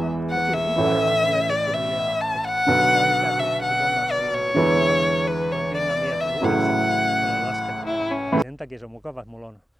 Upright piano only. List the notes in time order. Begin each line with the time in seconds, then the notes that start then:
Already playing: E2 E3 G#3 B3 G#4
0.76 A1 A2 E3 A3 C#4 A4
2.67 B1 B2 D3 F#3 B3 F#4
4.54 E2 D3 E3 G#3 B3
4.58 E4
6.41 A1 A2 C#3 F#3 A3
6.45 E4
8.32 A1 A2 C#3 E3 A3 E4